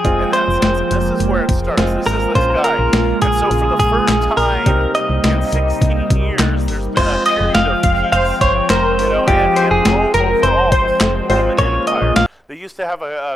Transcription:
0.00 2.31 F3 medium
0.00 2.31 G#3 medium
0.00 0.33 G#4 loud
0.00 2.31 G5 medium
0.05 0.25 F1 loud
0.05 1.74 G#3 medium
0.05 2.33 A#3 medium
0.05 1.74 C4 medium
0.05 1.74 F4 medium
0.05 kick loud
0.05 closed hi-hat medium
0.33 2.02 C5 loud
0.33 closed hi-hat medium
0.48 0.58 F1 loud
0.62 0.83 F1 loud
0.62 snare loud
0.62 closed hi-hat medium
0.91 1.11 F1 loud
0.91 closed hi-hat medium
1.20 1.40 F1 loud
1.20 closed hi-hat medium
1.49 1.69 F1 loud
1.49 kick medium
1.49 closed hi-hat medium
1.77 1.98 F1 loud
1.77 2.35 G#3 medium
1.77 2.35 C4 medium
1.77 2.34 F4 medium
1.77 snare loud
1.77 closed hi-hat medium
2.06 2.27 G#1 loud
2.06 2.35 A#4 medium
2.06 open hi-hat medium
2.35 2.56 A#1 loud
2.35 4.64 C#3 medium
2.35 4.64 G#3 medium
2.35 6.93 A#3 medium
2.35 4.62 A#3 medium
2.35 4.62 C#4 medium
2.35 4.64 F4 medium
2.35 4.62 F4 medium
2.35 2.62 C5 loud
2.35 kick loud
2.35 closed hi-hat medium
2.64 3.21 A#4 loud
2.64 closed hi-hat medium
2.79 2.89 A#1 medium
2.93 3.13 A#1 loud
2.93 snare loud
2.93 closed hi-hat medium
3.22 3.42 A#1 loud
3.22 3.78 G#4 loud
3.22 kick medium
3.22 closed hi-hat medium
3.51 3.71 A#1 loud
3.51 closed hi-hat medium
3.80 4.00 A#1 loud
3.80 4.37 G#4 loud
3.80 kick medium
3.80 closed hi-hat medium
4.08 4.29 A#1 loud
4.08 snare loud
4.08 clap loud
4.08 closed hi-hat medium
4.37 4.58 A#1 medium
4.37 4.91 A#4 loud
4.37 open hi-hat medium
4.66 4.86 C2 loud
4.66 6.95 C3 medium
4.66 6.95 G3 medium
4.66 6.93 C4 medium
4.66 6.95 D#4 medium
4.66 6.93 D#4 medium
4.66 6.93 G4 medium
4.66 kick loud
4.66 closed hi-hat medium
4.95 6.64 D#5 loud
4.95 closed hi-hat medium
5.10 5.20 C2 medium
5.24 5.44 C2 loud
5.24 snare loud
5.24 closed hi-hat medium
5.52 5.73 C2 loud
5.52 closed hi-hat medium
5.82 6.02 C2 loud
5.82 kick medium
5.82 closed hi-hat medium
6.10 6.31 C2 loud
6.10 kick medium
6.10 closed hi-hat medium
6.39 6.70 C2 loud
6.39 snare loud
6.39 clap loud
6.39 closed hi-hat medium
6.68 6.88 G1 medium
6.68 open hi-hat medium
6.97 7.17 F1 loud
6.97 11.54 F3 medium
6.97 12.26 G#3 medium
6.97 9.24 G#3 medium
6.97 11.54 C4 medium
6.97 9.24 C4 medium
6.97 9.24 F4 medium
6.97 7.25 C5 loud
6.97 11.55 G5 medium
6.97 kick loud
6.97 closed hi-hat medium
6.97 crash loud
7.26 7.37 D#5 medium
7.26 7.54 D#5 loud
7.26 closed hi-hat medium
7.40 7.50 F1 medium
7.55 7.75 F1 loud
7.55 8.11 F5 loud
7.55 snare loud
7.55 closed hi-hat medium
7.83 8.04 F1 loud
7.83 8.06 F5 medium
7.83 kick loud
7.83 closed hi-hat medium
8.12 8.33 F1 loud
8.12 8.35 C5 medium
8.12 8.39 F5 loud
8.12 closed hi-hat medium
8.41 8.61 G1 medium
8.41 8.53 C5 medium
8.41 8.70 C#5 medium
8.41 kick medium
8.41 closed hi-hat medium
8.70 9.00 F1 loud
8.70 9.11 A#4 medium
8.70 9.29 C5 loud
8.70 snare loud
8.70 clap loud
8.70 closed hi-hat medium
8.99 9.19 G1 medium
8.99 open hi-hat medium
9.28 9.48 F1 loud
9.28 11.26 G#3 medium
9.28 11.26 C4 medium
9.28 11.26 F4 medium
9.28 9.68 G4 medium
9.28 kick loud
9.28 closed hi-hat medium
9.56 9.68 C5 medium
9.56 closed hi-hat medium
9.71 9.81 F1 loud
9.71 10.14 G#4 medium
9.85 10.06 F1 loud
9.85 snare loud
9.85 closed hi-hat medium
10.14 10.34 F1 loud
10.14 10.44 A#4 medium
10.14 10.37 A#4 medium
10.14 closed hi-hat medium
10.43 10.73 F1 loud
10.43 11.26 C5 medium
10.43 closed hi-hat medium
10.72 10.92 G1 medium
10.72 10.95 C5 medium
10.72 kick medium
10.72 closed hi-hat medium
11.01 11.21 F1 loud
11.01 snare loud
11.01 clap loud
11.01 closed hi-hat medium
11.30 11.50 G#1 medium
11.30 11.59 G#3 medium
11.30 11.59 C4 medium
11.30 11.57 F4 medium
11.30 11.41 C5 medium
11.30 open hi-hat medium
11.58 11.79 A#1 loud
11.58 12.26 C#3 medium
11.58 12.26 A#3 medium
11.58 12.26 C#4 medium
11.58 12.26 F4 medium
11.58 11.87 C#5 loud
11.58 kick loud
11.58 closed hi-hat medium
11.87 12.16 D#5 loud
11.87 closed hi-hat medium
12.02 12.12 A#1 loud
12.16 12.26 A#1 loud
12.16 12.26 F5 loud
12.16 snare loud
12.16 closed hi-hat medium

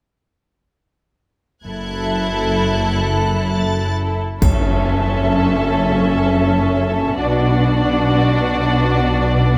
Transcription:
1.65 4.18 F#1 soft
1.65 4.18 F#2 soft
1.65 4.19 E4 soft
1.65 4.19 A4 soft
1.65 3.92 F#6 soft
1.65 3.00 G#6 soft
3.49 3.92 A6 soft
4.42 7.15 F#1 soft
4.42 7.15 F#2 soft
4.42 7.15 C#4 soft
4.42 7.15 A4 soft
4.42 7.15 E5 soft
4.42 taiko soft
4.42 impact soft
4.42 triangle soft
7.18 9.58 B1 soft
7.18 9.58 B2 soft
7.18 9.58 D4 soft
7.18 9.58 F#4 soft
7.18 9.58 D5 soft

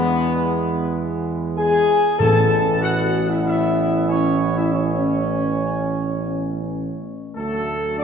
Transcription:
0.00 1.89 E2 medium
0.00 2.03 E3 medium
0.00 2.03 G#3 loud
0.00 1.23 B3 loud
0.00 1.24 B4 loud
1.58 2.16 G#4 loud
1.58 2.16 G#5 loud
2.19 6.99 A1 medium
2.19 3.10 A2 loud
2.19 6.99 E3 medium
2.19 6.99 B3 medium
2.19 2.78 A4 loud
2.19 2.79 A5 loud
2.81 3.26 F#4 loud
2.81 3.27 F#5 loud
3.29 3.43 E4 medium
3.29 3.37 E5 medium
3.44 4.05 E4 loud
3.44 4.05 E5 medium
4.08 4.54 C#4 loud
4.08 4.54 C#5 medium
4.56 4.73 E4 medium
4.56 4.72 E5 medium
4.73 7.02 C#4 loud
4.73 6.99 C#5 medium
7.35 8.03 D2 medium
7.35 7.94 F#3 medium
7.35 7.94 A3 medium
7.35 7.95 A4 loud
7.97 8.03 F#3 medium
7.97 8.03 A3 medium
7.97 8.03 D4 medium
7.97 8.03 D5 loud

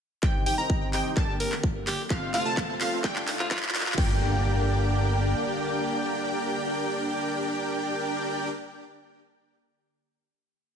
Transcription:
0.23 0.44 C2 medium
0.23 1.16 D#3 medium
0.23 1.16 C4 medium
0.23 0.44 D#4 medium
0.23 2.08 G4 medium
0.23 0.44 G4 medium
0.23 0.44 C5 medium
0.23 0.44 D#5 medium
0.23 0.43 G5 medium
0.23 0.44 G5 medium
0.23 kick loud
0.23 clap soft
0.23 riser medium
0.46 0.56 C2 medium
0.46 0.55 D#4 medium
0.46 0.55 G4 medium
0.46 0.55 C5 medium
0.46 0.55 D#5 medium
0.46 0.55 G5 loud
0.46 open hi-hat loud
0.58 0.91 C2 loud
0.58 0.87 D#4 medium
0.58 0.87 G4 medium
0.58 0.87 C5 medium
0.58 0.87 D#5 medium
0.58 0.87 A#5 medium
0.58 0.87 A#5 loud
0.70 kick loud
0.93 1.14 C2 medium
0.93 1.11 D#4 medium
0.93 1.11 G4 medium
0.93 1.11 C5 medium
0.93 1.11 D#5 medium
0.93 1.11 G5 medium
0.93 clap medium
0.93 open hi-hat medium
1.17 1.32 G1 medium
1.17 2.09 D3 medium
1.17 2.09 A#3 medium
1.17 1.35 D4 medium
1.17 1.35 G4 medium
1.17 1.35 A#4 medium
1.17 1.35 D5 medium
1.17 1.35 A5 medium
1.17 kick loud
1.17 clap medium
1.40 1.56 A#4 medium
1.40 open hi-hat loud
1.52 clap medium
1.63 kick loud
1.87 2.02 G4 medium
1.87 clap medium
1.87 open hi-hat medium
2.10 2.31 F1 medium
2.10 3.03 C3 medium
2.10 3.96 A3 medium
2.10 2.31 C4 medium
2.10 3.96 F4 medium
2.10 2.31 F4 medium
2.10 2.31 A4 medium
2.10 2.31 C5 medium
2.10 2.31 F5 medium
2.10 kick loud
2.10 clap medium
2.34 2.43 F1 loud
2.34 2.43 C4 medium
2.34 2.49 F4 medium
2.34 2.43 F4 medium
2.34 2.43 A4 medium
2.34 2.43 C5 medium
2.34 2.43 F5 loud
2.34 clap medium
2.34 open hi-hat loud
2.45 2.78 F2 loud
2.45 2.74 C4 medium
2.45 2.74 F4 medium
2.45 2.74 A4 medium
2.45 2.74 C5 medium
2.45 2.74 A5 loud
2.45 2.74 A5 medium
2.57 kick loud
2.57 clap medium
2.81 3.02 F2 medium
2.81 2.99 C4 medium
2.81 2.99 F4 medium
2.81 2.99 A4 medium
2.81 2.99 C5 medium
2.81 2.99 F5 medium
2.81 clap medium
2.81 open hi-hat medium
3.04 3.20 D2 medium
3.04 3.96 D3 medium
3.04 3.22 D4 medium
3.04 3.22 D5 medium
3.04 3.22 G5 loud
3.04 3.22 G5 medium
3.04 kick loud
3.04 clap medium
3.16 clap medium
3.28 clap medium
3.28 open hi-hat loud
3.39 3.47 F4 medium
3.39 clap medium
3.51 3.58 F4 medium
3.51 kick loud
3.51 clap loud
3.57 clap medium
3.63 clap medium
3.69 clap medium
3.75 clap loud
3.75 open hi-hat loud
3.80 clap loud
3.86 clap medium
3.92 clap medium
3.98 5.34 G1 medium
3.98 8.49 D3 medium
3.98 8.49 A#3 medium
3.98 8.49 D4 medium
3.98 8.49 G4 loud
3.98 8.49 G4 medium
3.98 8.49 A#4 medium
3.98 8.49 D5 medium
3.98 8.49 G5 loud
3.98 kick loud
3.98 crash medium
3.98 impact medium

